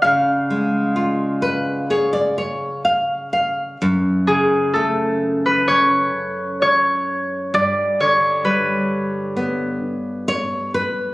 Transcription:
<<
  \new Staff \with { instrumentName = "Harp" } { \time 4/4 \key fis \minor \tempo 4 = 65 eis''2. r4 | r8 gis'8 a'8. b'16 cis''4 cis''4 | d''8 cis''8 b'4 r2 | }
  \new Staff \with { instrumentName = "Nylon-string guitar" } { \time 4/4 \key fis \minor << { r4. b'8 cis''16 d''16 cis''8 eis''8 eis''8 | r1 | r2. cis''8 b'8 | } \\ { cis8 gis8 eis'4 gis'2 | fis,8 cis8 a4 cis'2 | g,8 d8 g4 b2 | } >> }
>>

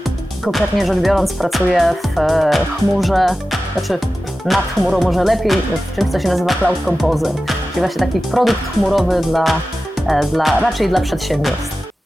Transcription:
<<
  \new Staff \with { instrumentName = "Synth arpeggio sound" } { \time 4/4 \key c \mixolydian \tempo 4 = 121 c'16 e'16 g'16 bes'16 c''16 c'16 e'16 g'16 c'16 e'16 g'16 bes'16 c''16 c'16 e'16 g'16 | d'16 g'16 a'16 d''16 g''16 d'16 g'16 a'16 d'16 g'16 a'16 d''16 g''16 d'16 g'16 a'16 | c'16 f'16 g'16 a'16 c''16 c'16 f'16 g'16 c'16 f'16 c'16 a'16 c'16 c'16 f''16 c'16 | c'16 d'16 f'16 a'16 c''16 c'16 d'16 f'16 c'16 d'16 f'16 a'16 c''16 c'16 d'16 f'16 |
c'16 e'16 g'16 bes'16 c''16 c'16 e'16 g'16 c'16 e'16 g'16 bes'16 c''16 c'16 e'16 g'16 | d'16 g'16 a'16 d''16 g''16 d'16 g'16 a'16 d'16 g'16 a'16 d''16 g''16 d'16 g'16 a'16 | }
  \new Staff \with { instrumentName = "Analog synth bass" } { \clef bass \time 4/4 \key c \mixolydian e,,8 c,8 e,,8 e,,8 e,,8 e,,8 c,8 c,8 | g,,8 g,,8 g,,8 g,,8 g,,8 g,,8 g,,8 g,,8 | f,,8 c,8 f,,8 f,,8 f,,8 f,,8 f,,8 f,,8 | d,8 d,8 d,8 d,8 d,8 d,8 d,8 d,8 |
e,,8 c,8 e,,8 e,,8 e,,8 e,,8 c,8 c,8 | g,,8 g,,8 g,,8 g,,8 g,,8 g,,8 g,,8 g,,8 | }
  \new DrumStaff \with { instrumentName = "Drums" } \drummode { \time 4/4 <hh bd>16 hh16 hho16 hh16 <hc hh bd>16 hh16 hho16 hho16 <hh bd>16 hho16 hho16 hh16 <hc hh bd>16 hh16 hho16 hh16 | <hh bd>16 hh16 hho16 hh16 <hc hh bd>16 hh16 hho16 hh16 <hh bd>16 hh16 hho16 hh16 <hc hh bd>16 hh16 hho16 hh16 | <hh bd>16 hh16 hho16 hh16 <hc hh bd>16 hh16 hho16 hho16 <hh bd>16 hho16 hho16 hh16 <hc hh bd>16 hh16 hho16 hh16 | <hh bd>16 hh16 hho16 hh16 <hc hh bd>16 hh16 hho16 hh16 <hh bd>16 hh16 hho16 hh16 <hc hh bd>16 hh16 hho16 hh16 |
<hh bd>16 hh16 hho16 hh16 <hc hh bd>16 hh16 hho16 hho16 <hh bd>16 hho16 hho16 hh16 <hc hh bd>16 hh16 hho16 hh16 | <hh bd>16 hh16 hho16 hh16 <hc hh bd>16 hh16 hho16 hh16 <hh bd>16 hh16 hho16 hh16 <hc hh bd>16 hh16 hho16 hh16 | }
>>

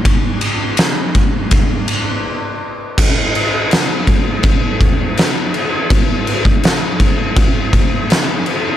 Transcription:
\new DrumStaff \with { instrumentName = "Drums" } \drummode { \time 4/4 \tempo 4 = 82 <bd cymr>8 cymr8 <cymr sn>8 <bd cymr>8 <bd cymr>8 cymr8 r4 | <cymc bd>8 cymc8 <cymc sn>8 <cymc bd>8 <cymc bd>8 <cymc bd>8 <cymc sn>8 cymc8 | <cymc bd>8 cymc16 bd16 <cymc sn>8 <cymc bd>8 <cymc bd>8 <cymc bd>8 <cymc sn>8 cymc8 | }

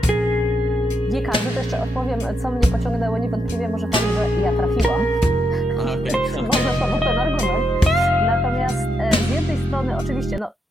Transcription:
<<
  \new Staff \with { instrumentName = "Electric slide guitar" } { \time 12/8 \key f \minor \tempo 4. = 46 aes'2 r2 r8 aes'4 bes'8~ | bes'4 c''8 ees''8 ees''8 c''8 f''2. | }
  \new Staff \with { instrumentName = "Tonewheel organ" } { \time 12/8 \key f \minor <c' des' aes' bes'>1. | <aes ees' f' g'>1. | }
  \new Staff \with { instrumentName = "Upright bass" } { \clef bass \time 12/8 \key f \minor bes,,4. bes,,4. bes,,4 f,8 bes,,4. | f,,4. f,,4. f,,4 c,8 f,,4. | }
  \new DrumStaff \with { instrumentName = "Drums" } \drummode { \time 12/8 <hh bd>4 hh8 <hh sn>4 hh8 <hh bd>4 hh8 <hh sn>4 <hh bd sn>8 | <hh bd>4 hh8 <hh sn>4 hh8 <hh bd>4 hh8 <hh sn>4 hh8 | }
>>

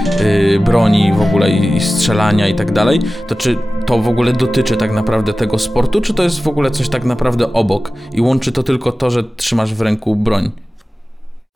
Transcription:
<<
  \new Staff \with { instrumentName = "Flute" } { \time 4/4 \key d \minor \tempo 4 = 160 d''8 e''8 r8 f''4 g''8 e''4 | r1 | r1 | r1 |
r1 | r1 | }
  \new Staff \with { instrumentName = "String section" } { \time 4/4 \key d \minor <d a f'>1~ | <d a f'>1 | <a e' c''>1~ | <a e' c''>1 |
<d a f'>1~ | <d a f'>1 | }
  \new Staff \with { instrumentName = "Tine electric piano" } { \clef bass \time 4/4 \key d \minor f4. f8 f8 f8 d'8 a8 | f4. f8 f8 f8 d'8 a8 | r1 | r1 |
r1 | r1 | }
  \new DrumStaff \with { instrumentName = "Drums" } \drummode { \time 4/4 \tuplet 3/2 { hh16 hh16 hh16 r16 r16 r16 } r4 r4 r4 | r4 r4 r4 r4 | r4 r4 r4 r4 | r4 r4 r4 r4 |
r4 r4 r4 r4 | r4 r4 r4 r4 | }
>>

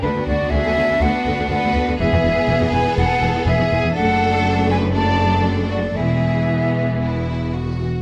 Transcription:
<<
  \new Staff \with { instrumentName = "Flute" } { \time 4/4 \key e \mixolydian \tempo 4 = 122 b'8 d''8 e''4 fis''4 fis''4 | e''4. gis''8 fis''4 e''4 | fis''4. gis''8 a''4. d''8 | e''2. r4 | }
  \new Staff \with { instrumentName = "Violin section" } { \time 4/4 \key e \mixolydian d'8 fis'8 gis'4 b'4 b'4 | gis'4. b'8 a'4 gis'4 | a'4. b'8 d''4. fis'8 | gis'2. r4 | }
  \new Staff \with { instrumentName = "Violin section" } { \time 4/4 \key e \mixolydian <d' fis'>1 | <b gis'>1 | <d' a'>2 <d' a'>2 | <e' gis'>4 b4 e'4 fis'4 | }
  \new Staff \with { instrumentName = "Viola section" } { \clef bass \time 4/4 \key e \mixolydian << { b1~ | b1 | a2 a2 | b2.~ b8 r8 | } \\ { d16 d16 d16 d16 d16 d16 d16 d16 d16 r16 d16 d16 d16 d16 d16 d16 | e16 e16 e16 e16 e16 e16 e16 e16 e16 r16 e16 e16 e16 e16 e16 e16 | a2 a2 | e2.~ e8 r8 | } >> }
  \new Staff \with { instrumentName = "Cello section" } { \clef bass \time 4/4 \key e \mixolydian d,16 d,16 d,16 d,16 d,16 d,16 d,16 d,16 d,16 r16 d,16 d,16 d,16 d,16 d,16 d,16 | e,16 e,16 e,16 e,16 e,16 e,16 e,16 e,16 e,16 r16 e,16 e,16 e,16 e,16 e,16 e,16 | fis,1 | e,2.~ e,8 r8 | }
  \new Staff \with { instrumentName = "Double bass section" } { \clef bass \time 4/4 \key e \mixolydian d,16 r16 d,16 r16 d,16 r16 d,16 r16 d,16 r16 d,16 r16 d,16 r16 d,16 r16 | e,,16 r16 e,,16 r16 e,,16 r16 e,,16 r16 e,,16 r16 e,,16 r16 e,,16 r16 e,,16 r16 | fis,,1 | e,,2.~ e,,8 r8 | }
>>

